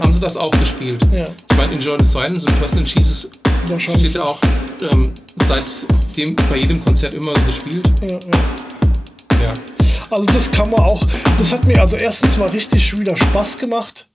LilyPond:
\new DrumStaff \with { instrumentName = "Drums" } \drummode { \time 4/4 \tempo 4 = 123 <hh bd>16 hh16 hh16 hh16 <hc hh bd sn>16 hh16 hh16 hh16 <hh bd>16 hh16 hh16 hh16 <hc hh bd sn>16 hh16 hh16 hh16 | <hh bd>16 hh16 hh16 hh16 <hc hh bd sn>16 hh16 <hh bd>16 hh16 <hh bd>16 hh16 hh16 hh16 <hc hh bd sn>16 hh16 hh16 hh16 | <hh bd>16 hh16 hh16 hh16 <hc hh bd sn>16 hh16 hh16 hh16 <hh bd>16 hh16 hh16 hh16 <hc hh bd sn>16 hh16 hh16 hh16 | <hh bd>16 hh16 hh16 hh16 <hc hh bd sn>16 hh16 <hh bd>16 hh16 <hh bd>16 hh16 hh16 hh16 <hc hh bd sn>16 hh16 hh16 hh16 |
<hh bd>16 hh16 hh16 hh16 <hc hh bd sn>16 hh16 hh16 hh16 <hh bd>16 hh16 hh16 hh16 <hc hh bd sn>16 hh16 hh16 hh16 | <hh bd>16 hh16 hh16 hh16 <hc hh bd sn>16 hh16 <hh bd>16 hh16 <hh bd>16 hh16 <hh bd>16 <hh sn>16 <hc hh bd sn tommh>16 <hh tommh>16 hh16 <hh toml>16 | <hh bd>16 hh16 hh16 hh16 <hc hh bd sn>16 hh16 hh16 hh16 <hh bd>16 hh16 hh16 hh16 <hc hh bd sn>16 hh16 hh16 hh16 | }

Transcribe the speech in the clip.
haben sie das auch gespielt. Ja. Ich meine, Enjoy the Silence und Personal Jesus steht ja auch ähm, seitdem bei jedem Konzert immer gespielt. Ja, ja. Ja. Also das kann man auch, das hat mir also erstens mal richtig wieder Spaß gemacht.